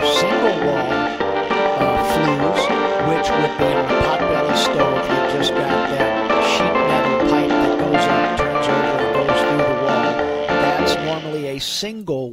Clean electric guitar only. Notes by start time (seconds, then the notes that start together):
0.00 A4 D5
0.16 A4 C5
0.30 F4 A4
0.45 F4 A4
1.20 G4 A#4
1.50 A#4 D5
1.81 A#4 D5
2.27 A4 C5
2.42 G4 A#4
2.57 A#4 D5
3.61 A4 C5
3.90 A4 D5
4.13 F5
4.21 A4 D5
4.65 A4 C5
4.80 A4 D5
5.11 F4 A4
5.41 F4 A4
6.00 E4 A4
6.30 A4 D5
6.60 A4 D5
6.75 A4 C5
7.06 A4 C5
7.21 D4 F4
7.94 D5 F5
8.39 A4 D5
8.55 A#4 D5
9.01 F4 A4
9.15 A4 C5
9.29 A4 D5
9.59 A4 D5